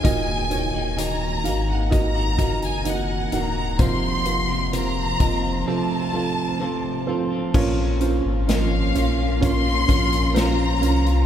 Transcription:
<<
  \new Staff \with { instrumentName = "Violin section" } { \time 4/4 \key bes \minor \tempo 4 = 64 aes''4 bes''8. ges''16 bes''8. aes''16 ges''8 bes''8 | c'''4 bes''4 a''4. r8 | r4 f''4 c'''4 bes''4 | }
  \new Staff \with { instrumentName = "Upright piano" } { \time 4/4 \key bes \minor <ees' ges' bes' ees''>8 <ees' ges' bes' des''>8 <ees' ges' bes' ees''>8 <ees' ges' bes' f''>8 <ees' ges' bes' ees''>8 <ees' ges' bes' ees''>8 <ees' ges' bes' ees''>8 <ees' ges' bes' ges''>8 | <c' f' bes' c''>8 <c' f' bes' c''>8 <c' f' bes' c''>8 <c' f' bes' ees''>8 <c' f' a' c''>8 <c' f' a' c''>8 <c' f' a' c''>8 <c' f' a' c''>8 | <des' f' bes' des''>8 <des' f' bes' c''>8 <des' f' bes' ees''>8 <des' f' bes' des''>8 <des' f' bes' des''>8 <des' f' bes' des''>8 <des' f' bes' c''>8 <des' f' bes' des''>8 | }
  \new Staff \with { instrumentName = "Upright piano" } { \clef bass \time 4/4 \key bes \minor bes,4. r2 r8 | c4. r8 c4. r8 | <bes, f>4. r2 r8 | }
  \new Staff \with { instrumentName = "String section" } { \time 4/4 \key bes \minor r1 | r1 | <bes des' f'>1 | }
  \new Staff \with { instrumentName = "Clean electric guitar" } { \time 4/4 \key bes \minor <ees bes ees' ges'>8. <bes ees' ges'>16 <ees bes ees' ges'>8 <ees bes ees' ges'>16 <bes ees' ges'>8 <bes ees' ges'>16 <ees bes ees' ges'>8 <ees bes ees' ges'>8 <ees bes ees' ges'>16 <bes ees' ges'>16 | <f, c f bes c' f'>8. <f bes c' f'>16 <f, c f bes c' f'>8 <f bes c' f'>16 <f bes c' f'>16 <f, c f a c' f'>16 <f a c' f'>16 <f a c' f'>8 <f, c f a c' f'>8 <f a c' f'>16 <f a c' f'>16 | <bes, f bes des' f'>16 <bes des' f'>8. <bes, f bes des' f'>8 <f bes des' f'>16 <bes des' f'>8 <bes des' f'>16 <f bes des' f'>8 <bes, f bes des' f'>8 <f bes des' f'>16 <bes des' f'>16 | }
  \new Staff \with { instrumentName = "Sub bass" } { \clef bass \time 4/4 \key bes \minor ees,,8. ees,,8. aes,,4 ges,,4 ees,,8 | f,,4. f,,8 r2 | bes,,8. aes,,8. bes,,4 bes,,4 c,8 | }
  \new DrumStaff \with { instrumentName = "Drums" } \drummode { \time 4/4 <hh bd>8 hh8 hh8 hh8 <hh bd>8 <hh bd>16 hh16 hh8 hh8 | <hh bd>8 hh8 hh8 <hh bd>8 r4 r4 | <cymc bd>8 hh8 <hh sn>8 hh8 <hh bd>8 <hh bd>16 hh16 <hh sn>8 hh16 hh16 | }
>>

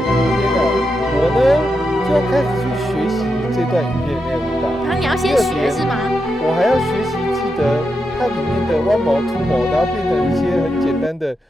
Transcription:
<<
  \new Staff \with { instrumentName = "Violin section" } { \time 4/4 \key e \minor \tempo 4 = 66 c'''4 b''2 r4 | r8 b'4 b'4 b'4 b'8 | cis''8 cis''4 cis''4 cis''4 cis''8 | }
  \new Staff \with { instrumentName = "Violin section" } { \time 4/4 \key e \minor <b' e''>16 <g' g''>16 <b' e''>16 <g' g''>16 <b' e''>16 <g' g''>16 <b' e''>16 <g' g''>16 <b' fis''>16 <fis' dis''>16 <b' fis''>16 <fis' dis''>16 <b' fis''>16 <fis' dis''>16 <b' fis''>16 <fis' dis''>16 | e'4 fis'4 g'8 a'4 g'8 | gis'4~ gis'16 b'16 ais'16 gis'16 fis'4 cis'4 | }
  \new Staff \with { instrumentName = "Viola section" } { \time 4/4 \key e \minor <g e'>16 <b g'>16 <g e'>16 <b g'>16 d8 e8 fis8 g8 a8 b8 | r8 <b g'>4 <b g'>4 <b g'>4 <b g'>8 | <ais fis'>8 <ais fis'>4 <ais fis'>4 <ais fis'>4 <ais fis'>8 | }
  \new Staff \with { instrumentName = "Cello section" } { \clef bass \time 4/4 \key e \minor g'2.~ g'8 r8 | e,4 e,4 e,4 e,4 | e,4 e,4 e,4 e,4 | }
  \new Staff \with { instrumentName = "Double bass section" } { \clef bass \time 4/4 \key e \minor b,,4 b,,4 b,,4 b,,4 | e,,4 e,,4 e,,4 e,,4 | e,,4 e,,4 e,,4 e,,4 | }
>>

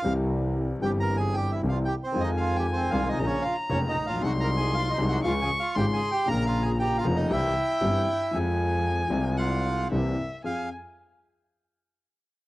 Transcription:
<<
  \new Staff \with { instrumentName = "Violin" } { \time 4/4 \key f \minor \tempo 4 = 115 r1 | aes''2 bes''2 | c'''2 des'''4 c'''4 | bes''4 bes''4 g''2 |
aes''2 ges''4 e''4 | aes''8 r2. r8 | }
  \new Staff \with { instrumentName = "Bandoneon" } { \time 4/4 \key f \minor r4 \tuplet 3/2 { r8. <g' g''>8 <bes' bes''>16~ <bes' bes''>16 <aes' aes''>8 <g' g''>8 <e' e''>16~ <e' e''>16 <f' f''>8 <g' g''>8 <c' c''>16~ } | \tuplet 3/2 { <c' c''>16 <ees' ees''>8 <f' f''>8 <g' g''>16~ <g' g''>16 <c' c''>8 <f' f''>8 <ees' ees''>16~ <ees' ees''>16 <des' des''>8 <f' f''>8. <des' des''>8 <ees' ees''>8 <f' f''>8 } | \tuplet 3/2 { <ges' ges''>8 <bes' bes''>8 <aes' aes''>8 <f' f''>8 <ees' ees''>8 <ges' ges''>8 <f' f''>8 <aes' aes''>8 <f' f''>8 <g' g''>8 <aes' aes''>8 <g' g''>8 } | \tuplet 3/2 { <bes' bes''>8 <f' f''>8 <aes' aes''>8 <g' g''>8 <f' f''>8 <ees' ees''>8 } <e' e''>2 |
r2 <f' f''>4 r4 | f''8 r2. r8 | }
  \new Staff \with { instrumentName = "Grand piano" } { \clef bass \time 4/4 \key f \minor <c, c e g c' g'>4. <g,, g, e g c' g'>4. <c, c e g c' g'>8 r8 | <f, ees f aes c' f'>4. <c, c ees aes c' f'>8 <bes,, bes, des f bes f'>8 r8 <f,, f, des f bes f'>8 r32 a,,32 bes,,32 b,,32 | <c, c ges aes ees'>4. <c, c ges aes ees'>8 <des, des f aes f'>8 r8 <aes,, aes, des f aes f'>8 r8 | <bes,, bes, des f bes f'>4. <f,, f, des f bes f'>8 <c, c e g c' g'>8 r8 <g,, g, e g c' g'>8 r8 |
<f, f aes c' aes'>4. <c, c f aes c' aes'>4. <c, c e bes c' g'>8 r8 | <f, c' f' aes'>8 r2. r8 | }
  \new Staff \with { instrumentName = "Double bass" } { \clef bass \time 4/4 \key f \minor c,4. g,,4. c,8 r8 | f,4. c,8 bes,,8 r8 f,,8 bes,,8 | c,4. c,8 des,8 r8 aes,,8 r8 | bes,,4. f,,8 c,8 r8 g,,8 r8 |
f,4. c,4. c,8 r8 | f,8 r2. r8 | }
>>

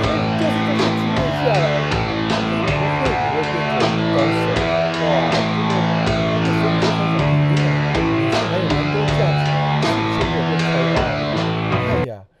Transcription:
<<
  \new Staff \with { instrumentName = "Distorted electric guitar" } { \clef bass \time 4/4 \key d \mixolydian \tempo 4 = 80 <a, e a>4. <d a d'>4 <a, e a>4 <d a d'>8~ | <d a d'>4 <a, e a>4 <e b e'>4 <a, e a>4 | <a, e a>4. <d a d'>4 <a, e a>4 <d a d'>8~ | <d a d'>4 <a, e a>8 <e b e'>4 <d a d'>8 <a, e a>8 <b, fis b>8 | }
  \new Staff \with { instrumentName = "Picked electric bass" } { \clef bass \time 4/4 \key d \mixolydian a,,4. d,4 a,,4 d,8~ | d,4 a,,4 e,4 a,,4 | a,,4. d,4 a,,4 d,8~ | d,4 a,,8 e,4 d,8 a,,8 b,,8 | }
  \new DrumStaff \with { instrumentName = "Drums" } \drummode { \time 4/4 <bd cymr>8 cymr8 <cymr sn>8 <bd cymr>8 cymr8 <bd cymr>8 <cymr sn>8 <bd cymr>8 | <bd cymr>8 cymr8 <cymr sn>8 cymr8 <bd cymr>8 cymr8 <cymr sn>8 cymr8 | <bd cymr>8 cymr8 <cymr sn>8 <bd cymr>8 cymr8 <bd cymr>8 <cymr sn>8 <bd cymr>8 | <bd cymr>8 cymr8 <cymr sn>8 <bd cymr>8 cymr8 <bd cymr>8 sn8 toml16 tomfh16 | }
>>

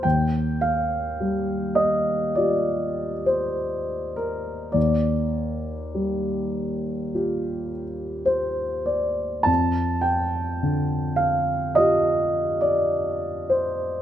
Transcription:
\new Staff \with { instrumentName = "Grand piano" } { \time 4/4 \key ees \major \tempo 4 = 52 << { g''8 f''4 ees''8 d''8. c''8. bes'8 | d''2~ d''8 r8 c''8 d''8 | a''8 g''4 f''8 ees''8. d''8. c''8 | } \\ { ees,4 g4 <f' g'>2 | ees,4 g4 <f' g'>2 | f,4 d4 <f' g'>2 | } >> }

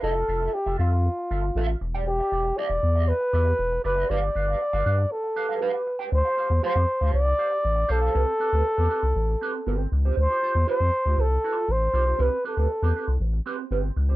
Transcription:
<<
  \new Staff \with { instrumentName = "Flugelhorn" } { \time 4/4 \key d \dorian \tempo 4 = 118 a'4 g'8 f'2 r8 | g'4 d''4 b'4. b'8 | d''2 a'4 b'8. r16 | c''4 c''4 d''4. a'8~ |
a'2.~ a'8 r8 | c''4 c''4 a'4 c''4 | b'8 a'4. r2 | }
  \new Staff \with { instrumentName = "Clean electric guitar" } { \time 4/4 \key d \dorian <f' a' e''>8 <f' a' e''>16 <f' a' e''>16 r16 <f' a' e''>16 <f' a' e''>16 r8. <f' a' e''>16 r16 <f' a' e''>16 r8 <g' d'' g''>16 | r16 <g' d'' e''>16 <g' d'' e''>16 r16 <g' d'' e''>16 r8 <g' d'' e''>16 r8 <g' d'' e''>16 r8. <g' d'' e''>16 <g' d'' e''>16 | <g' b' f''>16 r16 <g' b' f''>16 <g' b' f''>16 r16 <g' b' f''>16 <g' b' f''>16 r8. <g' b' f''>16 <g' b' f''>16 <g' b' f''>16 r8 <g' b' g''>16 | r16 <g' c'' f''>16 <g' c'' f''>16 r16 <g' c'' f''>16 r8 <g' c'' f''>16 r8 <g' c'' f''>16 r8. <g' c'' f''>16 <g' c'' f''>16 |
<c' g' b'>16 r16 <c' g' b'>16 <c' g' b'>16 r16 <c' g' b'>16 <c' g' b'>16 r8. <c' g' b'>16 r16 <c' g' b'>8 r16 <c' g' c''>16 | r16 <f' g' c''>16 <f' g' c''>16 r16 <f' g' c''>16 r8 <f' g' c''>16 r8 <f' g' c''>8 r8 <f' g' c''>16 <f' g' c''>16 | <c' g' b'>16 r16 <c' g' b'>16 <c' g' b'>16 r16 <c' g' b'>16 <c' g' b'>16 r8. <c' g' b'>16 r16 <c' g' b'>16 r8 <c' g' c''>16 | }
  \new Staff \with { instrumentName = "Analog synth bass" } { \clef bass \time 4/4 \key d \dorian f,,8 f,,8 r16 f,,16 f,8. r16 g,,8 a,,8 e,,8~ | e,,8 e,,8 r16 e,,16 e,8. r16 e,8 e,,8 fis,,8 | g,,8 g,,8 r16 g,,16 g,8 r2 | d,16 r8 e,16 r16 f,16 r16 d,16 c,8 r8 a,,8 b,,8 |
c,16 r8 d,16 r16 e,16 r16 c,16 a,,8 r8 g,,8 des,8 | d,16 r8 e,16 r16 f,16 r16 d,16 c,8 r8 a,,8 b,,8 | c,16 r8 d,16 r16 e,16 r16 c,16 a,,8 r8 g,,8 des,8 | }
>>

